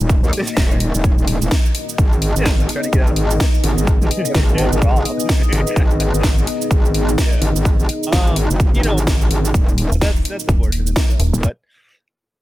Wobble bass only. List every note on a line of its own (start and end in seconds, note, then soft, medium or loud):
0.00 0.21 D#1 loud
0.23 0.31 D#2 loud
0.57 0.92 D#1 loud
0.94 1.39 D#1 loud
1.42 1.50 E1 loud
1.98 2.34 G#1 loud
2.36 2.68 G#1 loud
2.93 3.39 G#1 loud
3.64 3.75 G#1 loud
3.78 3.99 G#1 loud
4.01 4.09 G#1 loud
4.34 4.70 G#1 medium
4.72 5.04 G#1 loud
5.53 5.64 G#1 loud
5.76 6.12 G#1 loud
6.14 6.46 G#1 loud
6.71 7.16 G#1 loud
7.41 7.53 G#1 loud
7.56 7.77 G#1 loud
7.79 7.87 G#1 loud
8.12 8.48 G#1 loud
8.50 8.82 F#1 loud
8.83 9.29 G#1 medium
9.30 9.53 G#1 loud
9.54 9.90 D#1 loud
11.33 11.51 D#1 loud